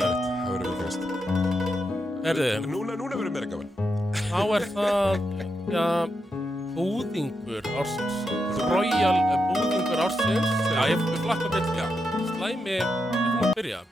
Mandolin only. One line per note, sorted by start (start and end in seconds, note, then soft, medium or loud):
0.00 0.60 D#5 medium
0.64 0.70 B4 medium
0.72 0.78 B4 soft
0.79 0.86 B4 medium
0.87 0.92 B4 soft
0.93 1.00 B4 soft
1.02 1.08 B4 soft
1.09 1.13 B4 soft
1.14 1.20 B4 soft
1.21 1.27 B4 soft
1.28 1.34 B4 soft
1.35 1.43 B4 soft
1.44 1.50 B4 soft
1.51 1.59 B4 medium
1.60 1.65 B4 soft
1.66 1.72 B4 medium
1.73 1.81 B4 soft
7.64 7.96 G#4 medium
7.98 8.26 B4 medium
8.27 8.59 C#5 medium
8.59 8.89 D#5 medium
8.91 9.52 F#5 loud
9.55 9.61 D#5 loud
9.62 9.70 D#5 medium
9.71 9.78 D#5 medium
9.79 9.85 D#5 medium
9.86 9.93 D#5 medium
9.94 10.00 D#5 medium
10.01 10.08 D#5 medium
10.10 10.17 D#5 medium
10.19 10.26 C#5 loud
10.28 10.34 C#5 medium
10.36 10.42 C#5 medium
10.43 10.50 C#5 medium
10.51 10.58 C#5 medium
10.59 10.64 C#5 medium
10.65 10.72 C#5 medium
10.73 10.80 C#5 medium
10.82 10.90 B4 medium
10.91 10.98 B4 medium
10.99 11.06 B4 medium
11.07 11.14 B4 medium
11.16 11.22 B4 medium
11.23 11.30 B4 medium
11.32 11.38 B4 medium
11.40 11.46 B4 medium
11.52 11.58 A4 medium
11.60 11.66 A4 medium
11.67 11.73 A4 medium
11.74 11.81 A4 medium
11.83 11.89 A4 medium
11.90 11.96 A4 soft
11.97 12.03 A4 medium
12.05 12.10 A4 soft
12.12 12.18 A4 medium
12.19 12.25 A4 medium
12.27 12.33 A4 medium
12.34 12.41 A4 medium
12.80 13.12 B4 loud
13.13 13.40 C#5 medium
13.43 13.53 D#5 medium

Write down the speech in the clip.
er rétt, það verður vikingast Herðu, Núna, núna verður meira gaman þá er það, já, búðingur ársins. Royal búðingur ársins. Já, ég, flakka. Já. Slæmi, já, þú mátt byrja.